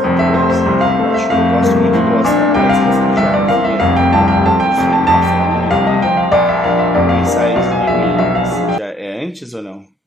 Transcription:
X:1
M:2/4
L:1/16
Q:1/4=96
K:F
V:1 name="Grand piano"
c e c c2 f2 e | f8 | g f3 e d f e | f g a g a g2 a |
a g3 f _e g f | d e f e d f2 d | f ^g e f e f2 =g |]
V:2 name="Grand piano" clef=bass
[F,,,F,,]2 [A,CA]2 [C,,C,]2 [A,CA]2 | [F,,A,]2 [G,,B,]2 [A,,C]2 [B,,D]2 | [C,,C,]2 [E,CB]2 [G,,,G,,]2 [E,CB]2 | [F,,,F,,]2 [C,,,C,,]2 [F,CA]2 [F,,,F,,]2 |
[F,,,F,,]2 [F,_Ec]2 [C,,C,]2 [F,Ec]2 | [B,,,B,,]2 [F,DB]2 [F,,,F,,]2 [F,DB]2 | [=B,,,=B,,]2 [F,D^G]2 [B,,,B,,]2 [F,DG]2 |]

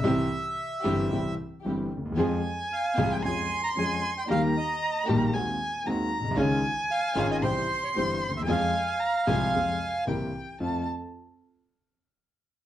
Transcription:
X:1
M:4/4
L:1/16
Q:1/4=114
K:Fm
V:1 name="Violin"
z16 | a8 c'8 | b8 a4 b4 | a8 c'8 |
a4 b2 a6 g4 | =a2 z12 z2 |]
V:2 name="Bandoneon"
=e8- e2 z6 | z4 f3 g a3 b a3 g | f2 e4 z8 z2 | z4 f3 e c3 d c3 =e |
f12 z4 | z16 |]
V:3 name="String section"
[C=EG]2 z4 [CEG]2 [CEG]2 z2 [CEG]2 z2 | [CFA]2 z4 [CFA]2 [F,DFA]2 z2 [F,DFA]2 z2 | [B,EG]2 z4 [B,EG]2 [E,C_GA]2 z2 [E,CGA]2 z2 | [DEF]2 z4 [DEF]2 [C=EG]2 z2 [CEG]2 z2 |
[CFA]2 z4 [CFA]2 [CFA]2 z2 [C=EB]2 z2 | [CF=A]2 z12 z2 |]
V:4 name="Grand piano" clef=bass
[C,,C,=E,G,CG]2 z4 [G,,,G,,E,G,CG]2 [C,,C,E,G,CG]2 z2 [G,,,G,,E,G,CG]2 z/2 =D,,/2 _E,,/2 =E,,/2 | [F,,F,A,CA]2 z4 [C,,C,F,A,CA]2 [F,,F,A,DA]2 z2 [F,,F,A,DA]2 z2 | [E,,E,G,B,G]2 z4 [B,,,B,,E,G,B,G]2 [E,,E,A,C_G]2 z2 [E,,E,A,CG]2 z/2 B,,,/2 =B,,,/2 C,,/2 | [D,,D,E,A,DF]2 z4 [A,,,A,,E,A,DF]2 [C,,C,=E,G,CG]2 z2 [G,,,G,,E,G,CG]2 z/2 =D,,/2 _E,,/2 =E,,/2 |
[F,,F,A,CA]2 z4 [C,,C,F,A,CA]2 [F,,F,A,CA]2 z2 [C,,C,=E,B,CG]2 z2 | [F,,=A,CF]2 z12 z2 |]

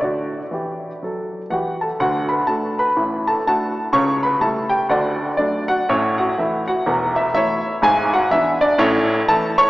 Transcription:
X:1
M:4/4
L:1/8
Q:"Swing" 1/4=123
K:D
V:1 name="Upright piano"
d6 [Ff] [Aa] | [Ff] [Bb] [Aa] [Bb]2 [Aa] [Afa]2 | [cc'] [Bb] [Aa] [Gg] [Fdf]2 [Dd] [Ff] | [Cc] [Ff] [Ee] [Ff]2 [Ee] [Ece]2 |
[^G^g] [Ff] [Ee] [Dd] [CAc]2 [Aa] [cac'] |]
V:2 name="Upright piano" clef=bass
[D,F]2 [E,G]2 [F,A]2 [E,G]2 | [D,,D,]2 [A,DF]2 [A,,,A,,]2 [A,DF]2 | [C,,C,]2 [G,A,E]2 [D,,D,]2 [F,A,]2 | [A,,,A,,]2 [E,A,]2 [E,,,E,,]2 [E,A,]2 |
[^G,,,^G,,]2 [E,B,D]2 [A,,,A,,]2 [E,A,E]2 |]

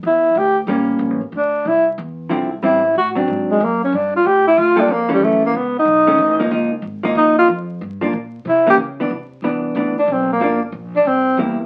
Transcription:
X:1
M:4/4
L:1/8
Q:"Swing" 1/4=185
K:Dm
V:1 name="Tenor saxophone"
E2 G z4 z | D2 E z4 z | E2 _G z2 _A, B, _D | D F G E F D B, G, |
A, B, =B, _E4- E | z4 _E F z2 | z4 E G z2 | [K:C] z4 z D C _B,- |
_B, z2 D C2 z2 |]
V:2 name="Hollow-body jazz guitar"
z4 [G,B,^C]3 z | z6 [D,F,CE] z | [G,CE] z2 [_G,CD]3 z2 | z4 z [G,B,FA] z [E,A,_D]- |
[E,A,_D]2 z3 [^D,A,^C] z [F,B,^D] | [F,B,_E] z2 [F,B,E]3 z2 | z [F,B,D] z3 [E,B,_D] z [E,=B,=D] | [K:C] z2 [E,B,D]2 [E,B,D] z3 |
[F,_B,D] z4 z [G,B,E] z |]
V:3 name="Upright bass" clef=bass
E,,2 D,,2 A,,,2 (3B,,, A,,, G,,, | D,,2 C,,2 E,,2 C,,2 | A,,,2 A,,2 _A,,2 _G,,2 | G,,2 A,,2 D,,2 F,,2 |
_G,, z _D,,2 =B,,,2 A,,,2 | _D,,2 _A,,,2 _E,,2 F,,2 | G,,2 B,,2 C,2 _D,2 | [K:C] C,2 C,,2 D,,2 B,,,2 |
G,,,2 _B,,,2 C,,2 E,,2 |]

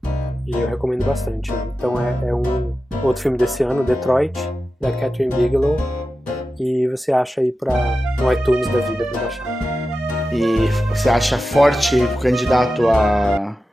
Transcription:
X:1
M:4/4
L:1/8
Q:"Swing" 1/4=125
K:Cm
V:1 name="Accordion"
z8 | z8 | z8 | z8 |
g f e e2 d c f- | f e2 _d c e2 z | g f e e2 _d c f |]
V:2 name="Steel-string acoustic guitar"
[C,G,B,EG] z [C,G,B,EG] z [C,G,B,EG] z [C,G,B,EG] [B,EG] | [C,G,B,=EG] z [C,G,B,EG] z [C,G,B,EG] z [C,G,B,EG] [B,EG] | [F,CEA] z [F,CEA] z [F,CEA] z [F,CEA] [CEA] | [D,F,CDA] z [D,F,CDA] z4 z |
[C,G,B,EG] z [C,G,B,EG] z [C,G,B,EG] z [C,G,B,EG] [B,EG] | [E,_G,_DEB] z [E,G,DEB] z [E,G,CEA] z [E,G,CEA] [CEA] | [_D,A,CFA] z [D,A,CFA] z [D,A,CFA] z [D,A,CFA] [CFA] |]
V:3 name="Upright bass" clef=bass
C,,4 G,,,4 | C,,4 G,,,4 | F,,4 B,,,2 C,,2 | D,,4 z4 |
C,,4 G,,,4 | E,,4 A,,,4 | _D,,4 E,,2 D,,2 |]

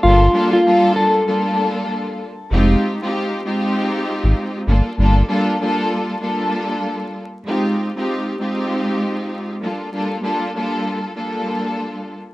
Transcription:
X:1
M:4/4
L:1/16
Q:"Swing 16ths" 1/4=97
K:Gphr
V:1 name="Clean electric guitar"
F3 F3 =A6- A z3 | z16 | z16 | z16 |
z16 |]
V:2 name="String section"
[G,B,DF=A]2 [G,B,DFA]2 [G,B,DFA]4 [G,B,DFA]6 z2 | [A,CEFG]3 [A,CEFG]3 [A,CEFG]6- [A,CEFG] z [G,B,DF=A]2 | [G,B,DF=A]2 [G,B,DFA]2 [G,B,DFA]4 [G,B,DFA]6 z2 | [A,CEFG]3 [A,CEFG]3 [A,CEFG]6- [A,CEFG] z [G,B,DF=A]2 |
[G,B,DF=A]2 [G,B,DFA]2 [G,B,DFA]4 [G,B,DFA]6 z2 |]
V:3 name="Sub bass" clef=bass
G,,,2 z12 z2 | F,,,2 z8 z A,,, z2 G,,, z | G,,,2 z12 z2 | z16 |
z16 |]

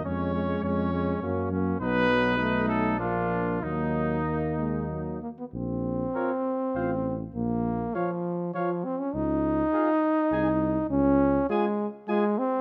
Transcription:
X:1
M:3/4
L:1/16
Q:1/4=101
K:Ebm
V:1 name="Trumpet"
d4 d6 z2 | =B6 =A2 F4 | E8- E2 z2 | [K:Bbm] z4 d4 f4 |
z4 f4 f4 | z4 f4 a4 | z4 a4 a4 |]
V:2 name="Trumpet"
D2 D2 D2 D2 D2 D2 | ^D4 D4 =D4 | E8- E2 z2 | [K:Bbm] z4 B4 c4 |
z4 d4 d4 | z4 A4 A4 | z4 A4 A4 |]
V:3 name="French horn"
A,2 A,2 A,2 A,2 B,2 B,2 | =B,4 =A,4 _B,4 | B,8- B,2 z2 | [K:Bbm] z4 F4 F4 |
z4 F4 F4 | z4 F4 E4 | z4 F4 F4 |]
V:4 name="Trombone" clef=bass
A,2 A,2 A,2 A,2 G,2 G,2 | ^F,2 F,2 =A,2 G,2 =F,4 | G,4 B,2 A,2 G,2 B, C | [K:Bbm] C12 |
B,4 F,4 F,2 C D | E12 | D4 A,3 z A,2 C2 |]
V:5 name="Tuba" clef=bass
F,,4 F,,4 G,,4 | =B,,,8 _B,,,4 | E,,8- E,,2 z2 | [K:Bbm] B,,,4 z4 =A,,,4 |
B,,,4 z8 | D,,4 z4 C,,4 | D,,4 z8 |]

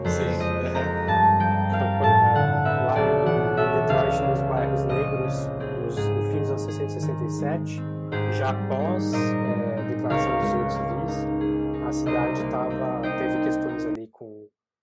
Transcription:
X:1
M:6/8
L:1/8
Q:3/8=61
K:Ab
V:1 name="Harp"
[Bcf] e b =a g f | =a _g =e =d ^f e | f3 e3 | A6 |
[GAc]3 [Bce]3 | [Bdf]6 | [Bce]3 [ceg]3 |]
V:2 name="Harp"
[F,,A,B,F] A, [B,G] G,, F, [CB] | =A,, =D, [C=B] =B,,, =E, [^C=A] | D,, D, [CA] B,,, D, [CA] | A,, E, A E, A, C |
A,, G, [B,E] B,, A, [CE] | D,, A, B, E A E | C,, B, C E C E |]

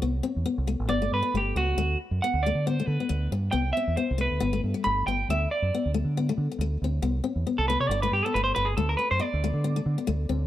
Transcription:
X:1
M:4/4
L:1/16
Q:"Swing 16ths" 1/4=137
K:Dmix
V:1 name="Clean electric guitar"
z8 d2 B2 G2 F2- | F2 z2 f2 d2 c2 B4 z2 | g2 e2 c2 B4 z2 b2 g2 | e2 d4 z8 z2 |
z4 z A B ^c d B G A B =c B ^G | A _B =B c d12 |]
V:2 name="Steel-string acoustic guitar"
B,2 C2 B,2 A,2 B, A,2 B, A,2 B,2 | A,2 z2 B,2 A,2 B, A,2 B, A,2 z2 | B,2 C2 B,2 A,2 B, A,2 G, A,2 B,2 | A,2 z2 B,2 A,2 B, A,2 B, A,2 C2 |
B,2 C2 B,2 A,2 B, A,2 B, A,2 B,2 | A,2 C2 B,2 A,2 B, A,2 B, A,2 C2 |]
V:3 name="Fingered electric bass" clef=bass
C,,2 z E,, z C,,2 A,,, G,,,2 G,, z G,,,2 ^C,,2 | D,,2 z F,, z D,,2 D,3 D, z D,,2 G,,2 | C,,2 z E,, z C,,2 D,, G,,,2 G,, z G,,,2 G,,,2 | D,,2 z F,, z D,,2 D,3 D, z D,,2 D,,2 |
C,,2 z E,, z C,,2 C, G,,,2 G,, z G,,,2 G,,,2 | D,,2 z F,, z D,,2 D,3 D, z D,,2 D,,2 |]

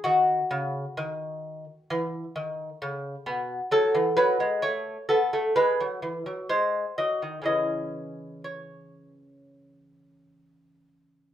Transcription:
X:1
M:4/4
L:1/16
Q:1/4=64
K:C#m
V:1 name="Lute"
F16 | A2 B2 c2 A2 B4 ^B2 d2 | d4 c8- c2 z2 |]
V:2 name="Lute" clef=bass
D,2 C,2 D,4 E,2 D,2 C,2 B,,2 | F, E, F, G, A,2 B, A, G, F, E, F, G,2 F, D, | [C,E,C]16 |]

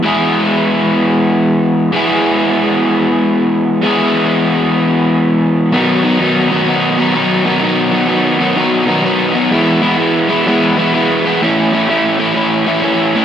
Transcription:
X:1
M:4/4
L:1/8
Q:"Swing" 1/4=127
K:E
V:1 name="Overdriven electric guitar" clef=bass
[E,G,B,EG]8 | [E,G,B,EG]8 | [E,G,B,EG]8 | [K:Bmix] [B,,D,F,B,D] [B,,D,F,B,D] [B,,D,F,B,D] [B,,D,F,B,D] [B,,D,F,B,D] [B,,D,F,B,D] [B,,D,F,B,D] [B,,D,F,B,D] |
[B,,D,F,B,D] [B,,D,F,B,D] [B,,D,F,B,D] [B,,D,F,B,D] [B,,D,F,B,D] [B,,D,F,B,D] [B,,D,F,B,D] [B,,D,F,B,D] | [E,G,B,E] [E,G,B,E] [E,G,B,E] [E,G,B,E] [E,G,B,E] [E,G,B,E] [E,G,B,E] [E,G,B,E] | [A,,E,A,CE] [A,,E,A,CE] [A,,E,A,CE] [A,,E,A,CE] [A,,E,A,CE] [A,,E,A,CE] [A,,E,A,CE] [A,,E,A,CE] |]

